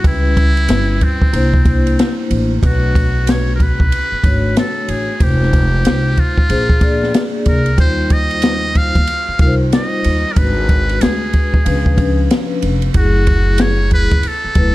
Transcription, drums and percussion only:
0.04 kick, ride
0.37 kick, ride
0.57 ride
0.69 snare, hi-hat pedal, ride
1.01 kick, ride
1.22 kick
1.33 ride
1.54 kick
1.65 kick, ride
1.87 ride
1.99 snare, hi-hat pedal, ride
2.31 ride
2.63 kick, ride
2.95 kick, ride
3.27 snare, hi-hat pedal, ride
3.60 kick, ride
3.80 kick
3.92 ride
4.24 kick, ride
4.57 snare, hi-hat pedal, ride
4.88 ride
5.20 kick, ride
5.43 snare
5.53 kick, ride
5.85 snare, hi-hat pedal, ride
6.17 kick, ride
6.38 kick
6.50 ride
6.70 kick
6.81 kick, ride
7.03 snare
7.14 snare, hi-hat pedal, ride
7.46 kick, ride
7.66 ride
7.78 kick, ride
8.10 kick, ride
8.31 ride
8.42 snare, hi-hat pedal, ride
8.75 kick, ride
8.95 kick, ride
9.07 ride
9.39 kick, ride
9.73 snare, hi-hat pedal, ride
10.04 ride
10.36 kick, ride
10.69 kick, ride
10.89 ride
11.01 snare, hi-hat pedal, ride
11.33 kick, ride
11.54 kick
11.66 ride
11.86 kick
11.98 kick, ride
12.31 snare, hi-hat pedal, ride
12.62 ride
12.82 ride
12.94 kick, ride
13.27 kick, ride
13.58 snare, hi-hat pedal, ride
13.91 kick, ride
14.11 kick, ride
14.23 ride
14.55 kick, ride

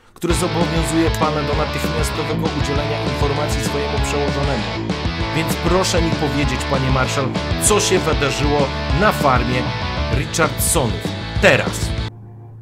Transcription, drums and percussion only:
0.30 kick, crash
0.61 snare, crash
0.76 kick
0.92 crash
1.07 kick
1.22 snare, crash
1.53 kick, crash
1.84 snare, crash
1.99 kick
2.15 crash
2.45 snare, crash
2.60 kick
2.75 kick, crash
3.06 snare, crash
3.21 kick
3.36 crash
3.52 kick
3.65 snare, crash
3.97 kick, crash
4.28 snare, crash
4.43 kick, crash
4.59 crash
4.89 snare, crash
5.05 kick
5.20 kick, crash
5.50 snare, crash
5.67 kick
5.82 crash
5.97 kick
6.12 snare, crash
6.43 kick, crash
6.74 snare, crash
6.89 kick
7.05 crash
7.35 snare, crash
7.51 kick
7.66 kick, crash
7.97 snare, crash
8.13 kick
8.28 crash
8.43 kick
8.59 snare, crash
8.90 kick, crash
9.21 snare, crash
9.36 kick
9.52 snare
9.66 high tom
9.82 mid tom
9.97 floor tom
10.13 kick, open hi-hat
10.43 snare, open hi-hat
10.59 kick
10.67 kick
10.74 kick, open hi-hat
10.90 kick
11.05 snare, open hi-hat
11.35 kick, open hi-hat
11.66 snare, open hi-hat
11.82 kick
11.90 kick
11.98 kick, open hi-hat

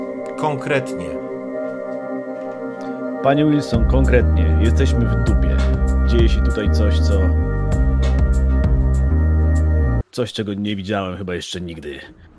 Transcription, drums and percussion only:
3.74 kick
4.04 shaker
4.65 shaker
5.27 kick, shaker
5.58 cross-stick
5.74 kick
5.88 shaker
6.19 kick
6.50 shaker
7.11 shaker
7.72 kick, shaker
8.03 cross-stick
8.19 kick
8.33 shaker
8.64 kick
8.94 shaker
9.56 shaker

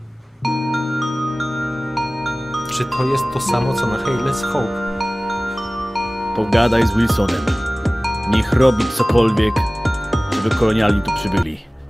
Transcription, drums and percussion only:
6.52 kick, closed hi-hat, crash
6.63 closed hi-hat
6.71 closed hi-hat
6.81 kick, closed hi-hat
6.90 closed hi-hat
7.00 closed hi-hat
7.09 kick, closed hi-hat
7.28 finger snap, snare, closed hi-hat
7.38 closed hi-hat
7.47 finger snap, kick, snare, closed hi-hat
7.57 closed hi-hat
7.66 closed hi-hat
7.76 closed hi-hat
7.85 kick, closed hi-hat
8.04 closed hi-hat
8.14 closed hi-hat
8.23 closed hi-hat
8.33 kick, closed hi-hat
8.42 closed hi-hat
8.52 kick, closed hi-hat
8.61 open hi-hat
8.80 finger snap, snare, closed hi-hat
8.90 closed hi-hat
8.99 closed hi-hat
9.09 kick, closed hi-hat
9.18 closed hi-hat
9.28 closed hi-hat
9.37 kick, closed hi-hat
9.56 kick, closed hi-hat
9.66 closed hi-hat
9.75 closed hi-hat
9.85 kick, closed hi-hat
9.94 closed hi-hat
10.04 closed hi-hat
10.13 kick, closed hi-hat
10.32 finger snap, snare, closed hi-hat
10.42 closed hi-hat
10.51 finger snap, kick, snare, closed hi-hat
10.61 closed hi-hat
10.70 closed hi-hat
10.80 closed hi-hat
10.89 kick, closed hi-hat
11.08 closed hi-hat
11.18 closed hi-hat
11.27 closed hi-hat
11.37 kick, closed hi-hat

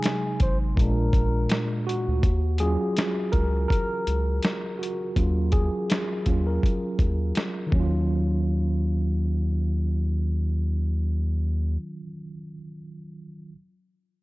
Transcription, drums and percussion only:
0.03 finger snap, snare, closed hi-hat
0.40 kick, closed hi-hat
0.77 kick, closed hi-hat
1.13 kick, closed hi-hat
1.49 finger snap, snare, closed hi-hat
1.89 closed hi-hat
2.23 kick, closed hi-hat
2.58 closed hi-hat
2.97 snare, closed hi-hat
3.33 kick, closed hi-hat
3.70 kick, closed hi-hat
4.07 closed hi-hat
4.43 snare, closed hi-hat
4.83 closed hi-hat
5.16 kick, closed hi-hat
5.52 kick, closed hi-hat
5.90 snare, closed hi-hat
6.26 kick, closed hi-hat
6.63 kick, closed hi-hat
6.99 kick, closed hi-hat
7.35 snare, closed hi-hat
7.72 kick

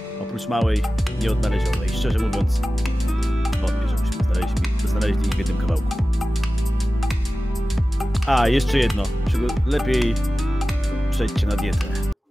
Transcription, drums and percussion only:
0.39 cabasa
0.61 kick
0.76 closed hi-hat
0.84 cabasa, low woodblock
0.98 kick, closed hi-hat
1.07 finger snap
1.21 closed hi-hat
1.29 cabasa
1.43 closed hi-hat
1.66 closed hi-hat
1.73 finger snap, kick, cabasa
1.88 closed hi-hat
2.10 kick
2.18 cabasa
2.33 closed hi-hat, low woodblock
2.41 kick
2.55 closed hi-hat
2.63 cabasa, low woodblock
2.78 closed hi-hat
2.86 finger snap
3.00 closed hi-hat
3.08 cabasa
3.23 closed hi-hat
3.45 closed hi-hat, low woodblock
3.52 finger snap, kick, cabasa
3.67 closed hi-hat
3.98 cabasa
4.12 closed hi-hat
4.20 kick
4.34 closed hi-hat
4.42 cabasa, low woodblock
4.57 kick, closed hi-hat
4.64 finger snap
4.79 closed hi-hat
4.87 cabasa
5.01 closed hi-hat
5.24 closed hi-hat
5.32 finger snap, kick, cabasa
5.46 closed hi-hat
5.68 kick
5.76 cabasa
5.91 closed hi-hat, low woodblock
5.99 kick
6.13 closed hi-hat
6.21 cabasa, low woodblock
6.36 closed hi-hat
6.44 finger snap
6.58 closed hi-hat
6.66 cabasa
6.80 closed hi-hat
7.03 closed hi-hat, low woodblock
7.11 finger snap, kick, cabasa
7.25 closed hi-hat
7.55 cabasa
7.70 closed hi-hat
7.78 kick
7.92 closed hi-hat
8.00 cabasa, low woodblock
8.15 kick, closed hi-hat
8.22 finger snap
8.37 closed hi-hat
8.45 cabasa
8.60 closed hi-hat
8.82 closed hi-hat
8.89 finger snap, kick, cabasa
9.05 closed hi-hat
9.26 kick
9.35 cabasa
9.49 closed hi-hat, low woodblock
9.57 kick
9.71 closed hi-hat
9.79 cabasa, low woodblock
9.94 closed hi-hat
10.02 finger snap
10.16 closed hi-hat
10.24 cabasa
10.39 closed hi-hat
10.61 closed hi-hat, low woodblock
10.69 finger snap, kick, cabasa
10.84 closed hi-hat
11.14 cabasa
11.28 closed hi-hat
11.36 kick
11.51 closed hi-hat
11.58 cabasa, low woodblock
11.73 kick, closed hi-hat
11.81 finger snap
11.95 closed hi-hat
12.03 cabasa

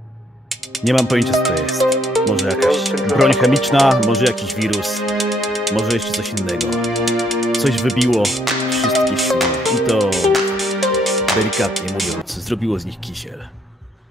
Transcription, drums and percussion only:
0.51 closed hi-hat
0.63 closed hi-hat
0.75 closed hi-hat
0.87 closed hi-hat
0.98 closed hi-hat
1.10 closed hi-hat
1.22 closed hi-hat
1.33 closed hi-hat
1.45 closed hi-hat
1.57 closed hi-hat
1.69 closed hi-hat
1.80 closed hi-hat
1.92 closed hi-hat
2.04 closed hi-hat
2.15 closed hi-hat
2.27 closed hi-hat
2.39 closed hi-hat
2.51 closed hi-hat
2.62 closed hi-hat
2.74 closed hi-hat
2.86 closed hi-hat
2.98 closed hi-hat
3.09 closed hi-hat
3.21 closed hi-hat
3.33 closed hi-hat
3.44 closed hi-hat
3.56 closed hi-hat
3.68 closed hi-hat
3.80 closed hi-hat
3.91 closed hi-hat
4.03 closed hi-hat
4.15 closed hi-hat
4.26 closed hi-hat
4.38 closed hi-hat
4.50 closed hi-hat
4.62 closed hi-hat
4.73 closed hi-hat
4.85 closed hi-hat
4.97 closed hi-hat
5.08 closed hi-hat
5.20 closed hi-hat
5.32 closed hi-hat
5.43 closed hi-hat
5.55 closed hi-hat
5.67 closed hi-hat
5.79 closed hi-hat
5.90 closed hi-hat
6.02 closed hi-hat
6.14 closed hi-hat
6.26 closed hi-hat
6.37 closed hi-hat
6.49 closed hi-hat
6.61 closed hi-hat
6.72 closed hi-hat
6.84 closed hi-hat
6.96 closed hi-hat
7.08 closed hi-hat
7.19 closed hi-hat
7.31 closed hi-hat
7.43 closed hi-hat
7.55 closed hi-hat
7.66 closed hi-hat
7.78 closed hi-hat
7.90 closed hi-hat
8.01 closed hi-hat
8.13 closed hi-hat
8.25 open hi-hat
8.37 closed hi-hat
8.48 clap, closed hi-hat
8.60 closed hi-hat
8.72 open hi-hat
8.84 closed hi-hat
8.95 closed hi-hat
9.07 closed hi-hat
9.19 open hi-hat
9.30 closed hi-hat
9.42 clap, closed hi-hat
9.54 closed hi-hat
9.66 open hi-hat
9.77 closed hi-hat
9.89 closed hi-hat
10.01 closed hi-hat
10.12 open hi-hat
10.24 closed hi-hat
10.36 clap, closed hi-hat
10.48 closed hi-hat
10.59 open hi-hat
10.71 closed hi-hat
10.83 closed hi-hat
10.94 closed hi-hat
11.06 open hi-hat
11.18 closed hi-hat
11.29 clap, closed hi-hat
11.41 closed hi-hat
11.53 open hi-hat
11.65 closed hi-hat
11.76 closed hi-hat
11.88 closed hi-hat
12.00 open hi-hat
12.12 closed hi-hat

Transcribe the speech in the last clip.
Nie mam pojęcia, co to jest. Może ja jakaś skończyłem broń chemiczna, może jakiś wirus, może jeszcze coś innego. Coś wybiło wszystkie świnie i to, delikatnie mówiąc, zrobiło z nich kisiel.